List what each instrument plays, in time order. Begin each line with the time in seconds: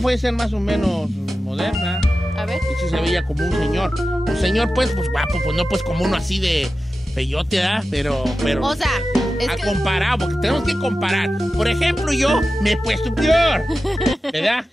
Already playing: tonewheel organ C2
0.39 closed hi-hat
0.68 hollow-body jazz guitar E3 A#3 D#4, open hi-hat
0.83 tonewheel organ G2, kick, open hi-hat
1.28 cross-stick, closed hi-hat
1.58 hollow-body jazz guitar F3 A3 D#4 G#4, open hi-hat
1.73 tonewheel organ F2 F5, kick, open hi-hat
2.03 tonewheel organ D5, kick, ride
2.48 tonewheel organ C5, open hi-hat
2.62 tonewheel organ C2, kick, open hi-hat
2.93 hollow-body jazz guitar F3 A3 D#4 G#4
3.06 tonewheel organ A4, cross-stick, closed hi-hat
3.37 tonewheel organ G4, open hi-hat
3.51 tonewheel organ A1 G#4, hollow-body jazz guitar F3 A3 D#4 G#4, kick, open hi-hat
3.84 tonewheel organ D#4
3.92 tonewheel organ E4, closed hi-hat
3.99 tonewheel organ F4
4.27 hollow-body jazz guitar F3 A3 D#4, tonewheel organ G4, open hi-hat
4.40 tonewheel organ C2, kick, open hi-hat
4.45 tonewheel organ A4
4.85 cross-stick, closed hi-hat
4.89 tonewheel organ A#4
5.20 tonewheel organ D5
5.29 tonewheel organ A1, kick, open hi-hat
5.33 tonewheel organ C5
5.74 tonewheel organ G1, closed hi-hat
6.04 hollow-body jazz guitar F3 A3 D#4 G#4, open hi-hat
6.18 tonewheel organ C2, kick, open hi-hat
6.62 tonewheel organ B1, cross-stick, closed hi-hat
6.93 open hi-hat
7.07 tonewheel organ C2, kick, open hi-hat
7.51 tonewheel organ G2, closed hi-hat
7.81 open hi-hat
7.95 tonewheel organ G1, kick, open hi-hat
8.10 snare
8.25 snare
8.39 hollow-body jazz guitar E3 A#3 D#4, cross-stick, closed hi-hat
8.70 tonewheel organ G1, open hi-hat
8.85 tonewheel organ G1 B4, kick, open hi-hat
9.14 hollow-body jazz guitar G3 B3 F4 A#4, tonewheel organ A#4, snare, ride
9.61 tonewheel organ G4, open hi-hat
9.75 tonewheel organ D2, kick, open hi-hat
10.20 tonewheel organ F4, cross-stick, closed hi-hat
10.50 hollow-body jazz guitar G3 B3 F4 A#4, tonewheel organ E4, open hi-hat
10.64 tonewheel organ G2 F4, kick, open hi-hat
11.09 tonewheel organ G4, closed hi-hat
11.40 tonewheel organ F4, open hi-hat
11.53 tonewheel organ D2 F4, kick, open hi-hat
11.97 tonewheel organ B1 G4, cross-stick, closed hi-hat
12.28 hollow-body jazz guitar A#3 D#4 E4, tonewheel organ A4, open hi-hat
12.42 tonewheel organ C2, kick, open hi-hat
12.86 tonewheel organ A#1, closed hi-hat
13.17 hollow-body jazz guitar A#3 D#4 E4, tonewheel organ G4, open hi-hat
13.31 tonewheel organ G1 A4, kick, open hi-hat
13.76 cross-stick, closed hi-hat
13.98 tonewheel organ A4
14.06 tonewheel organ A#4, snare, ride